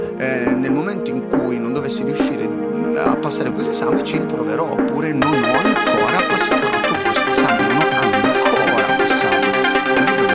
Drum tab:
HH |xxxxxxxxxxxxxxxx|xxxxxxxxxxxxxxxx|xxxxxxxxxxxxxxxx|--x-------xx--x-|
SD |----o-o-----o---|----o-------o---|----o-o-----o---|----o-------o---|

HH |x-x---xx--xx----|--x---x----x--xx|
SD |----o-o-----o---|----o-------o---|